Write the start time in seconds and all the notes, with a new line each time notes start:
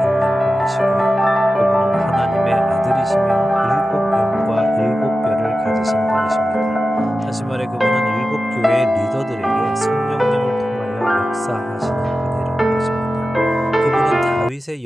Already playing: C2 E5 A5
0.03 G3 D5
0.21 E5 A5
0.40 E5
0.60 E5 A5
0.79 G3 D5
0.99 E5 A5
1.17 G5 A5 D6
1.24 E6 A6
1.35 E5 A5
1.55 G3 D5
1.74 E5 A5
1.93 E2 E5
2.12 E5 G5
2.32 G3 D5
2.51 E5 G5
2.70 E5
2.90 E5 G5
3.10 G3 D5
3.29 E5 G5
3.50 G5 D6
3.56 E6 F#6
3.69 E5 G5
3.90 G3 D5
4.12 E5 G5
4.32 D2 E5
4.57 E5 F#5
4.79 A3 C5
5.01 E5 F#5
5.24 E5
5.44 E5 F#5
5.65 A3 C5
5.88 E5 F#5
6.08 F#5 A5 C6
6.15 E6 F#6
6.31 E5 F#5
6.54 A3 C5
6.75 E5 F#5
6.97 A1
7.81 A3 C5
8.64 E4 G4 E5
9.43 A1 G4
9.81 A4
10.20 A3 B4
11.01 F4 G4 A5 D6
11.07 F6 G6
11.82 F1
12.59 A3 A4
13.35 E4 A4 C5
13.73 A4
13.93 G4
14.11 F1 F4